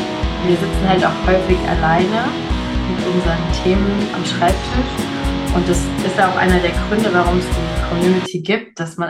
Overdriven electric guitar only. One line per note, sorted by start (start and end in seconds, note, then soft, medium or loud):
0.00 0.21 B2 medium
0.00 0.21 F#3 medium
0.00 0.24 B3 loud
0.00 0.21 D#4 loud
0.23 0.47 E3 loud
0.23 0.47 G#3 loud
0.23 0.49 B3 loud
0.23 0.48 E4 loud
0.48 0.98 E3 loud
0.48 0.99 G#3 loud
0.48 1.00 B3 loud
0.48 1.00 E4 loud
1.00 1.23 E3 medium
1.00 1.24 G#3 loud
1.00 1.25 B3 loud
1.00 1.25 E4 loud
1.24 1.49 E3 medium
1.24 1.49 G#3 medium
1.24 1.50 B3 medium
1.24 1.50 E4 loud
1.50 1.99 E3 loud
1.50 2.00 G#3 loud
1.50 2.01 B3 medium
1.50 2.00 E4 loud
2.01 2.24 E3 medium
2.01 2.25 G#3 medium
2.01 2.25 B3 medium
2.01 2.25 E4 loud
2.25 2.48 E3 loud
2.25 2.49 G#3 medium
2.25 2.49 B3 medium
2.25 2.49 E4 loud
2.51 2.99 B2 loud
2.51 3.01 F#3 loud
2.51 3.00 B3 loud
2.51 3.00 D#4 loud
3.01 3.24 B2 medium
3.01 3.26 F#3 loud
3.01 3.25 B3 loud
3.01 3.25 D#4 medium
3.25 3.50 B2 medium
3.25 3.52 F#3 medium
3.25 3.51 B3 medium
3.25 3.52 D#4 medium
3.51 4.00 B2 loud
3.51 4.02 F#3 loud
3.51 4.02 B3 loud
3.51 4.01 D#4 loud
4.02 4.25 B2 medium
4.02 4.25 F#3 loud
4.02 4.25 B3 loud
4.02 4.26 D#4 medium
4.25 4.49 B2 medium
4.25 4.52 F#3 medium
4.25 4.49 B3 medium
4.25 4.50 D#4 medium
4.52 5.00 F#2 medium
4.52 5.01 C#3 loud
4.52 5.02 F#3 loud
4.52 5.02 A#3 loud
4.52 5.02 C#4 loud
5.01 5.23 F#2 medium
5.01 5.24 C#3 medium
5.01 5.24 F#3 loud
5.01 5.25 A#3 loud
5.01 5.25 C#4 loud
5.24 5.47 F#2 medium
5.24 5.48 C#3 medium
5.24 5.48 F#3 medium
5.24 5.50 A#3 medium
5.24 5.49 C#4 loud
5.48 5.99 F#2 medium
5.48 6.00 C#3 loud
5.48 6.01 F#3 loud
5.48 6.00 A#3 loud
5.48 6.01 C#4 loud
6.00 6.23 F#2 loud
6.00 6.24 C#3 medium
6.00 6.25 F#3 loud
6.00 6.25 A#3 loud
6.00 6.25 C#4 loud
6.24 6.49 F#2 medium
6.24 6.49 C#3 medium
6.24 6.48 F#3 loud
6.24 6.50 A#3 medium
6.24 6.50 C#4 loud
6.49 7.00 B2 loud
6.49 7.01 F#3 loud
6.49 7.02 B3 loud
6.49 7.01 D#4 loud
7.01 7.26 B2 medium
7.01 7.27 F#3 loud
7.01 7.27 B3 loud
7.01 7.28 D#4 loud
7.27 7.51 B2 medium
7.27 7.52 F#3 medium
7.27 7.52 B3 loud
7.27 7.52 D#4 medium
7.52 8.02 B2 loud
7.52 8.02 F#3 loud
7.52 8.03 B3 loud
7.52 8.03 D#4 loud
8.03 8.26 B2 loud
8.03 8.26 F#3 loud
8.03 8.26 B3 medium
8.03 8.26 D#4 loud